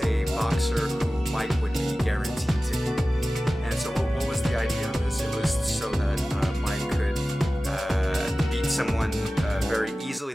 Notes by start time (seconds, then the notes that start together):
Already playing: A#4 F#5 E6
0.02 C#2 E3 A#3 C#4 F#4 A#4, kick, closed hi-hat, cabasa
0.16 cabasa
0.27 C#3, open hi-hat, cabasa
0.40 C#3, kick, closed hi-hat, cabasa
0.50 C#2, kick, snare, closed hi-hat, cabasa
0.65 closed hi-hat, cabasa
0.76 C#3, snare, open hi-hat, cabasa
0.89 E3 A#3 C#4 F#4, closed hi-hat, cabasa
1.00 C#2, kick, cross-stick, closed hi-hat, cabasa
1.14 cabasa
1.26 C#3, open hi-hat, cabasa
1.39 muted fingered electric bass stroke, cross-stick, closed hi-hat, cabasa
1.50 C#2, kick, snare, closed hi-hat, cabasa
1.65 cabasa
1.74 C#3 E3 A#3 C#4 A#4, open hi-hat, cabasa
1.88 closed hi-hat, cabasa
1.99 B1 D3 A3 B3 F#4 B4 A5 D6, kick, closed hi-hat, cabasa
2.14 cabasa
2.24 B2, open hi-hat, cabasa
2.37 B2, kick, closed hi-hat, cabasa
2.49 B1, kick, snare, closed hi-hat, cabasa
2.62 closed hi-hat, cabasa
2.73 B2 A4, open hi-hat, cabasa
2.85 D3 A3 B3 F#4, closed hi-hat, cabasa
2.97 B1, kick, cross-stick, closed hi-hat, cabasa
3.12 cabasa
3.22 B2, open hi-hat, cabasa
3.35 cross-stick, closed hi-hat, cabasa
3.47 B1, kick, snare, closed hi-hat, cabasa
3.60 cabasa
3.71 B2 C#5, open hi-hat, cabasa
3.79 D5
3.84 C#5, closed hi-hat, cabasa
3.95 A1 C#3 A3 B3 G4 G5 C#6, kick, closed hi-hat, cabasa
4.09 cabasa
4.20 A2, open hi-hat, cabasa
4.34 A2, kick, closed hi-hat, cabasa
4.44 A1 C#5, kick, snare, closed hi-hat, cabasa
4.58 closed hi-hat, cabasa
4.70 A2, snare, open hi-hat, cabasa
4.82 C#3 A3 B3 G4, closed hi-hat, cabasa
4.94 A1 B4, kick, cross-stick, closed hi-hat, cabasa
5.08 cabasa
5.18 A2 C#5, open hi-hat, cabasa
5.32 cross-stick, closed hi-hat, cabasa
5.44 A1, kick, snare, closed hi-hat, cabasa
5.57 cabasa
5.68 A2, open hi-hat, cabasa
5.82 closed hi-hat, cabasa
5.92 C#2 C#3 G#3 B3 F4 F5, kick, closed hi-hat, cabasa
6.07 cabasa
6.17 C#3, open hi-hat, cabasa
6.30 C#3, kick, closed hi-hat, cabasa
6.42 C#2, kick, snare, closed hi-hat, cabasa
6.54 closed hi-hat, cabasa
6.66 C#3 B4, open hi-hat, cabasa
6.79 C#3 G#3 B3 F4, closed hi-hat, cabasa
6.91 C#2, kick, cross-stick, closed hi-hat, cabasa
7.04 cabasa
7.16 C#3, open hi-hat, cabasa
7.29 cross-stick, closed hi-hat, cabasa
7.41 C#2, kick, snare, closed hi-hat, cabasa
7.55 cabasa
7.64 C#3 A#4 C#5 F#5 E6, open hi-hat, cabasa
7.78 closed hi-hat, cabasa
7.89 C#2 E3 A#3 C#4 F#4 A#4, kick, closed hi-hat, cabasa
8.03 closed hi-hat, cabasa
8.14 C#3, open hi-hat, cabasa
8.27 C#3, kick, closed hi-hat, cabasa
8.38 C#2 A#4, kick, snare, closed hi-hat, cabasa
8.52 closed hi-hat, cabasa
8.63 C#3, snare, open hi-hat, cabasa
8.76 G3 C#4 E4 A4, closed hi-hat, cabasa
8.88 A1 A4 G5 C#6, kick, cross-stick, closed hi-hat, cabasa
9.01 kick, closed hi-hat, cabasa
9.12 A2, open hi-hat, cabasa
9.25 muted fingered electric bass stroke, cross-stick, closed hi-hat, cabasa
9.37 A1, kick, snare, closed hi-hat, cabasa
9.50 closed hi-hat, cabasa
9.61 A2 G3 C#4 E4 B4, open hi-hat, cabasa
9.74 closed hi-hat, cabasa
9.86 F#3 B3 D4 A4 D6, closed hi-hat, cabasa
10.00 closed hi-hat, cabasa
10.12 cabasa